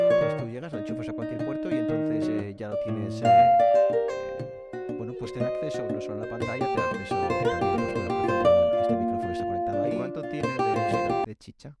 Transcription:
steel-string acoustic guitar
Already playing: F3 G4
0.10 C#5
0.21 D#3
0.38 D3
0.73 D#4
0.89 A3
1.22 D#4
1.39 D3 D#4
1.71 D#4
1.88 D#3
2.22 F#3
2.39 G2
2.72 D5
2.88 A2
3.22 A#2 F5
3.39 C3
3.59 D5
3.74 G4 C5
3.90 D#4 A#4
4.08 C5
4.39 D3
4.73 F#4
4.89 D4
5.23 C5
5.40 A3 D#5
5.74 F#4
5.89 D4
6.23 C5
6.40 G2 C5
6.61 G4
6.77 C5
6.91 G3 C5
7.11 G4
7.23 F4
7.30 C5
7.40 D3
7.45 C5
7.61 G4
7.73 A#3
7.78 C5
7.88 G3
7.95 C5
8.10 G4
8.24 F4
8.28 C5
8.40 G2
8.45 D5
8.73 F4
8.89 A#3
9.23 F4
9.40 G2
9.73 D4
9.91 A#3
10.23 F4
10.40 G2 C5
10.59 G4
10.74 F4 C5
10.91 G3 C5
11.09 G4

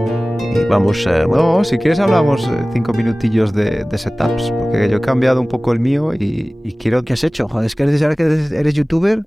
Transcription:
nylon-string guitar
Already playing: A4
0.06 A#2 A#3 D4 F4
0.39 C5
0.55 A#4
0.88 A#4
1.39 A4
1.54 F4
1.89 F4
2.05 A#2 A4
2.43 G4
2.94 G4
3.65 D4
4.03 F4
4.19 A#2 A#3 D4
4.25 F4 A#4

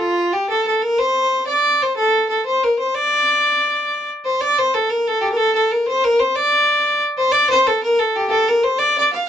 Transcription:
fiddle
Already playing: F4
0.33 G4
0.49 A4
0.67 A4
0.83 A#4
0.99 C5
1.47 D5
1.83 C5
1.96 A4
2.29 A4
2.45 C5
2.63 A#4
2.79 C5
2.94 D5
4.25 C5
4.41 D5
4.58 C5
4.74 A4
4.90 A#4
5.08 A4
5.21 G4
5.32 A#4
5.37 A4
5.55 A4
5.71 A#4
5.88 C5
6.04 A#4
6.20 C5
6.35 D5
7.17 C5
7.32 D5
7.50 C5
7.67 A4
7.83 A#4
7.99 A4
8.16 G4
8.26 G4 A4
8.48 A#4
8.64 C5
8.79 D5
8.98 D5
9.13 F5

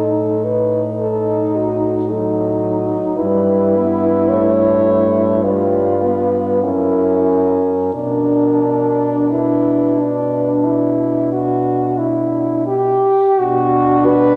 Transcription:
french horn
Already playing: A2 D#4 A4
0.44 B4
1.00 D#4 A4
1.55 F#4
2.09 F#3 D#4 A4
3.17 G2 G3 E4 B4
3.76 B3
4.29 A3 C#5
5.43 G3 F4 B4
6.04 B3
6.63 F#2 C#4 E4 A#4
7.94 B2 D4 A#4
9.31 E4 B4
9.99 D4
10.65 E4
11.33 F#4
11.98 E4
12.67 G4
13.38 B2 D4 F#4
14.05 B4

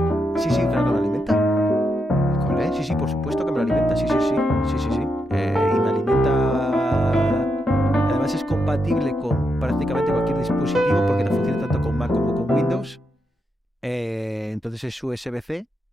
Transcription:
grand piano
0.09 G3 D4 E4
0.35 E4
0.50 B1 B2
0.77 D4
0.90 G3 D4 E4
1.29 G#2 D#4
1.57 D#4
1.69 G#3 B3 F#4
2.10 C#2 F3
2.49 B3 C#4 D#4 F4
2.90 D#2
3.29 D4 D#4 G4
3.56 A#3
3.70 A#1 D#4
4.10 D4 D#4 G4
4.37 C4
4.50 D2 D3
4.90 C4 D4 F4
5.31 G2
5.55 A4
5.70 G3 B3 F4
6.07 C2 G4
6.50 B3 C4 E4
6.73 E4
6.91 G1
7.13 E4
7.30 B3 C4 E4
7.67 G1 C4
7.86 C#4
7.94 D4
8.10 B3 C4 E4
8.50 G1
8.90 B3 C4 E4
9.31 D2
9.70 F3 C4 D4
9.95 A4
10.09 A1
10.49 F3 C4 D4
10.75 B4
10.90 G2
11.30 F3 G3 A3 B3 E4
11.70 D2
12.09 F3 G3 A3 B3 E4
12.49 C3 G3 B3 E4 E5

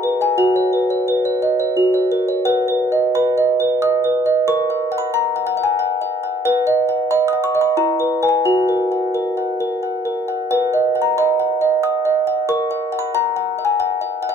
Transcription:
music box
Already playing: G#4 E5 A#5
0.03 B4
0.21 E5 G#5
0.38 F#4 F#5
0.56 C#5
0.73 B4
0.90 C#5
1.08 B4
1.25 C#5
1.42 D#5
1.59 C#5
1.77 F#4
1.94 C#5
2.11 A#4
2.28 C#5
2.45 B4 F#5
2.68 B4
2.92 D#5
3.15 B4 B5
3.38 D#5
3.60 B4
3.82 D#5 D#6
4.04 B4
4.26 D#5
4.48 A#4 C#6
4.70 E5
4.92 F#5
4.98 B5
5.14 E5 A#5
5.36 F#5
5.47 F#5
5.57 E5
5.64 G#5
5.79 F#5
6.01 E5
6.23 F#5
6.45 B4 F#5
6.67 D#5
6.89 F#5
7.11 D#5 B5
7.28 D#6
7.33 F#5
7.44 C#6
7.55 D#5
7.61 B5
7.77 E4 A#5
8.00 B4
8.22 B4 G#5
8.29 G#5
8.45 F#4 F#5
8.69 A#4
8.92 F#5
9.14 A#4
9.37 F#5
9.60 A#4
9.83 F#5
10.05 A#4
10.28 F#5
10.51 B4 F#5
10.73 D#5
10.95 F#5
11.02 A#5
11.18 D#5 B5
11.39 F#5
11.61 D#5
11.83 F#5 D#6
12.05 D#5
12.27 F#5
12.49 A#4 C#6
12.71 E5
12.92 F#5
12.99 B5
13.15 E5 A#5
13.36 F#5
13.59 E5
13.65 G#5
13.80 F#5
14.01 E5
14.22 F#5
14.29 E5

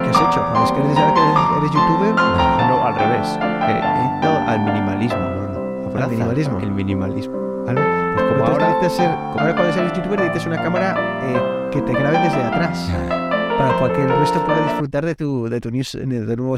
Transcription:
grand piano
Already playing: F2 F3 A3 C4 C5 E5 F5 G5 A5
0.15 E2 A#5 D6
0.55 G3 A#3 C4 G5 C6
0.96 G3 A#3 C4 G5 A#5
1.16 A5 C6
1.36 F2 A#5 D6
1.75 F3 A3 C4 A5 C6
2.17 F3 A3 C4 C6 F6
2.38 G5 A#5
2.59 D2 F5 A5
2.99 F3 A3 D4 E5 G5
3.41 F3 A3 D4 D5 F5
3.61 E5 G5
3.82 G1 F5 A5
4.22 G3 A#3 D4 D5 G5
4.67 G3 A#3 D4 D5 F5
5.10 C2 C5 E5
5.55 G3 C4
6.01 G3 C4
6.45 C2
6.89 G3 C4
7.34 G3 C4
7.77 F2 A4
8.17 A3 C4 C5
8.60 F3 A3 C4 A5
8.99 D2 G5
9.38 A3 D4 F5
9.57 D5
9.78 F3 A3 D4 E5
10.18 A#1 D5
10.57 A#3 F4 F5
10.76 E5
10.96 G3 A#3 F4 D5
11.35 C2 C5
11.75 A#3 E4
11.94 D5
12.14 G3 A#3 E4 G5
12.33 E5
12.52 F2 F5
12.92 C4 F4
13.11 E5
13.31 A3 C4 F4 D5
13.50 A#4
13.69 F2 C5
13.89 A4
14.10 D4 F4 A#4
14.49 A#3 D4 F4 D5
14.67 E5

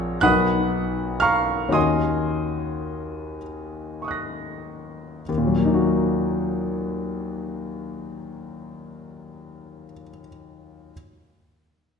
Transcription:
grand piano
Already playing: A#1 C4 F4 G#4 A#4 C#5 F#5 A#5 C#6
0.21 B1 B3 D#4 F#4 A#4 F#5 B5 D#6 F#6
1.20 F5 A#5 C#6 F6
1.68 D#2 C#4 D#4 F#4 A#4
1.72 D#5 G#5 C6 D#6
4.02 C#6 D#6
4.08 F#6 A#6
5.29 D#2
5.37 A#2
5.47 F#3
5.56 A#3
5.65 D#4
5.74 F#4

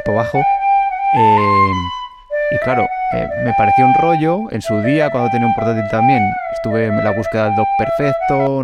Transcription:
flute
0.04 D5
0.34 F#5
0.41 G5
0.59 G5
0.90 F#5
0.99 G5
1.16 A5
1.37 C6
1.73 B5
2.31 D5
2.62 E5
2.71 F#5
2.89 F#5
3.12 E5
3.29 D5
3.48 G5
4.65 E5
4.84 D5
5.01 E5
5.19 G5
5.58 E5
5.74 E5
5.97 G5
6.14 F#5
6.32 E5
6.71 D5
6.88 E5
7.07 D5
7.25 E5
7.45 G5
7.83 E5
8.00 E5
8.20 F#5
8.40 E5

